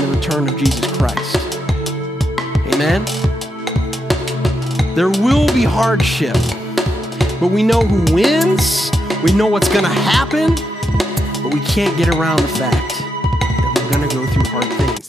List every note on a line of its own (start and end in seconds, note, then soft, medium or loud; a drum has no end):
0.00 1.99 C#3 medium
0.00 1.99 F#3 medium
0.00 1.99 E4 medium
0.00 7.51 A4 medium
0.14 kick loud
0.31 closed hi-hat medium
0.48 cross-stick medium
0.66 kick loud
0.66 closed hi-hat medium
0.71 closed hi-hat medium
0.77 closed hi-hat medium
0.83 snare medium
0.83 closed hi-hat medium
0.89 closed hi-hat soft
0.94 closed hi-hat soft
1.00 kick loud
1.09 closed hi-hat medium
1.17 cross-stick medium
1.34 kick loud
1.34 snare loud
1.52 closed hi-hat medium
1.69 kick loud
1.69 cross-stick medium
1.86 closed hi-hat medium
2.03 7.51 C3 medium
2.03 7.51 A3 medium
2.03 13.03 E4 medium
2.21 kick loud
2.21 closed hi-hat medium
2.38 cross-stick medium
2.55 kick loud
2.72 snare loud
2.72 closed hi-hat medium
2.90 kick loud
2.90 cross-stick soft
3.07 closed hi-hat medium
3.09 closed hi-hat medium
3.12 closed hi-hat medium
3.14 closed hi-hat medium
3.17 closed hi-hat soft
3.19 closed hi-hat soft
3.22 kick loud
3.22 closed hi-hat soft
3.41 closed hi-hat medium
3.67 cross-stick medium
3.76 kick loud
3.93 closed hi-hat medium
4.10 kick loud
4.10 cross-stick medium
4.10 snare loud
4.28 closed hi-hat loud
4.45 kick loud
4.45 snare medium
4.62 closed hi-hat soft
4.66 closed hi-hat soft
4.71 closed hi-hat soft
4.75 closed hi-hat soft
4.79 kick loud
4.79 cross-stick medium
5.14 closed hi-hat medium
5.31 kick loud
5.31 cross-stick medium
5.37 kick medium
5.43 kick medium
5.48 kick medium
5.48 snare loud
5.48 closed hi-hat medium
5.54 kick soft
5.60 kick soft
5.66 kick loud
5.83 closed hi-hat medium
6.00 kick loud
6.00 cross-stick medium
6.34 kick loud
6.34 snare medium
6.34 closed hi-hat soft
6.37 kick medium
6.37 closed hi-hat soft
6.39 kick medium
6.39 closed hi-hat soft
6.42 kick medium
6.42 closed hi-hat medium
6.44 kick soft
6.44 closed hi-hat medium
6.47 kick soft
6.47 closed hi-hat medium
6.49 kick soft
6.49 cross-stick soft
6.78 snare loud
6.86 kick loud
7.03 closed hi-hat soft
7.12 closed hi-hat soft
7.21 kick loud
7.21 cross-stick medium
7.21 snare medium
7.21 closed hi-hat soft
7.29 closed hi-hat soft
7.55 13.03 C#3 medium
7.55 13.03 G#3 medium
7.55 13.03 G#4 medium
7.55 14.99 B5 medium
7.72 kick loud
7.72 closed hi-hat medium
7.81 kick medium
7.81 cross-stick medium
7.90 kick medium
7.98 kick medium
8.07 kick loud
8.07 closed hi-hat medium
8.24 snare loud
8.41 closed hi-hat medium
8.41 shaker medium
8.59 kick loud
8.59 cross-stick medium
8.93 kick loud
8.93 closed hi-hat medium
9.10 cross-stick medium
9.10 snare medium
9.28 kick loud
9.28 closed hi-hat medium
9.62 kick loud
9.62 snare loud
9.62 closed hi-hat medium
9.66 snare medium
9.71 snare medium
9.75 snare medium
9.79 cross-stick medium
9.97 snare medium
10.14 kick loud
10.14 closed hi-hat medium
10.31 cross-stick medium
10.48 kick loud
10.57 closed hi-hat medium
10.83 kick soft
10.83 closed hi-hat soft
10.88 kick medium
10.94 kick medium
11.00 cross-stick medium
11.00 snare loud
11.17 kick loud
11.17 shaker medium
11.35 closed hi-hat medium
11.52 cross-stick medium
11.69 kick loud
11.69 closed hi-hat medium
11.86 snare medium
12.03 kick loud
12.03 closed hi-hat soft
12.12 cross-stick medium
12.38 kick loud
12.38 snare loud
12.55 closed hi-hat medium
12.72 kick loud
12.72 cross-stick medium
12.72 snare medium
12.90 closed hi-hat medium
13.07 14.99 B2 medium
13.07 14.99 A3 medium
13.07 14.99 E4 medium
13.07 14.99 A4 medium
13.24 kick medium
13.33 kick medium
13.41 kick medium
13.41 cross-stick medium
13.50 kick medium
13.59 kick loud
13.76 snare loud
13.76 closed hi-hat medium
13.93 kick loud
13.93 cross-stick medium
13.93 shaker medium
14.10 closed hi-hat medium
14.28 kick medium
14.32 kick medium
14.36 kick medium
14.41 kick loud
14.45 closed hi-hat medium
14.62 cross-stick medium
14.62 snare soft
14.71 snare soft
14.79 kick loud
14.79 snare soft
14.88 snare soft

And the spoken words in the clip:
the return of Jesus Christ. Amen? There will be hardship, but we know who wins, we know what's going to happen, but we can't get around the fact that we're going to go through hard things.